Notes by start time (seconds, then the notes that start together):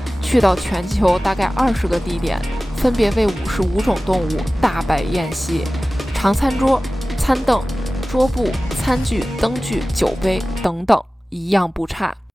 Already playing: C#2 D#3 A#3 D#4
0.06 snare, open hi-hat, ride, shaker
0.23 snare, closed hi-hat, ride
0.32 snare
0.40 kick, snare, closed hi-hat, ride, shaker
0.49 snare, ride
0.57 snare, closed hi-hat
0.65 D#4 F#4 A#4, kick, snare, ride, shaker
0.74 closed hi-hat, ride, shaker
0.83 snare, shaker
0.91 D#1 C#4, kick, closed hi-hat, ride
1.08 F#1 D#4 F#4 A#4, snare, closed hi-hat, open hi-hat, shaker
1.25 snare, closed hi-hat, ride
1.34 snare
1.42 snare, closed hi-hat, ride, shaker
1.50 snare
1.59 E1, closed hi-hat, ride
1.67 snare
1.76 kick, closed hi-hat, ride, shaker
1.84 snare
1.93 snare, closed hi-hat, ride
2.01 shaker
2.10 snare, closed hi-hat, ride, shaker
2.18 shaker
2.27 closed hi-hat, ride
2.35 snare
2.43 D#1 D#4 F#4 A#4, closed hi-hat, ride, shaker
2.52 snare
2.61 snare, closed hi-hat, ride
2.69 snare
2.78 snare, open hi-hat, ride, shaker
2.95 snare, closed hi-hat, ride
3.03 snare, ride
3.12 kick, snare, closed hi-hat, ride, shaker
3.20 snare
3.28 snare, closed hi-hat, ride
3.37 D#4 F#4 A#4, kick, snare, ride, shaker
3.45 D#1, closed hi-hat, ride, shaker
3.54 snare, shaker
3.62 D#1 D#4, kick, closed hi-hat, ride
3.79 F#1 D#4 F#4 A#4, snare, closed hi-hat, open hi-hat, shaker
3.96 snare, closed hi-hat, ride
4.05 snare
4.13 snare, closed hi-hat, ride, shaker
4.22 snare
4.30 E1, closed hi-hat, ride
4.39 snare
4.47 kick, closed hi-hat, ride, shaker
4.56 snare
4.64 snare, closed hi-hat, ride
4.73 shaker
4.81 snare, closed hi-hat, ride, shaker
4.89 shaker
4.98 closed hi-hat, ride
5.06 snare
5.15 D#4 F#4 A#4, closed hi-hat, ride, shaker
5.23 snare
5.32 C#2, snare, closed hi-hat, ride
5.40 snare
5.49 snare, open hi-hat, ride, shaker
5.66 snare, closed hi-hat, ride
5.74 snare
5.83 kick, snare, closed hi-hat, ride, shaker
5.91 snare, ride
6.00 snare, closed hi-hat
6.08 D#4 F#4 A#4, kick, snare, ride, shaker
6.17 closed hi-hat, ride, shaker
6.25 snare, shaker
6.33 D#1 C#4, kick, closed hi-hat, ride
6.50 F#1 D#4 F#4 A#4, snare, closed hi-hat, open hi-hat, shaker
6.67 snare, closed hi-hat, ride
6.76 snare
6.84 snare, closed hi-hat, ride, shaker
6.93 snare
7.01 E1, closed hi-hat, ride
7.10 snare
7.18 kick, closed hi-hat, ride, shaker
7.27 snare
7.35 snare, closed hi-hat, ride
7.44 shaker
7.52 snare, closed hi-hat, ride, shaker
7.61 shaker
7.69 closed hi-hat, ride
7.78 snare
7.86 F#1, closed hi-hat, ride, shaker
7.95 snare
8.03 snare, closed hi-hat, ride
8.12 snare
8.20 D#1, open hi-hat, ride, shaker
8.29 kick, shaker
8.37 closed hi-hat, ride, reverse cymbal
8.45 snare
8.54 D#4 F#4 A#4, kick, snare, closed hi-hat, high tom, ride, shaker
8.62 snare, high tom
8.71 snare, closed hi-hat, mid tom, ride
8.79 D#4 F#4 A#4, kick, snare, mid tom, ride, shaker
8.88 closed hi-hat, ride, shaker
8.96 snare, mid tom, shaker
9.05 D#1 C#4, kick, closed hi-hat, crash, ride
9.21 F#1 D#4 F#4 A#4, snare, closed hi-hat, open hi-hat, shaker
9.39 snare, closed hi-hat, ride
9.47 snare
9.56 snare, closed hi-hat, ride, shaker
9.64 snare
9.72 E1, closed hi-hat, ride
9.81 snare
9.89 kick, closed hi-hat, ride, shaker
9.98 snare
10.06 snare, closed hi-hat, ride
10.15 shaker
10.23 snare, closed hi-hat, ride, shaker
10.32 shaker
10.40 closed hi-hat, ride
10.49 snare
10.57 D#4 F#4 A#4, closed hi-hat, ride, shaker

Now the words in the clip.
去到全球大概二十个地点，分别为五十五种动物大摆宴席，长餐桌、餐凳、桌布、餐具、灯具、酒杯等等，一样不差，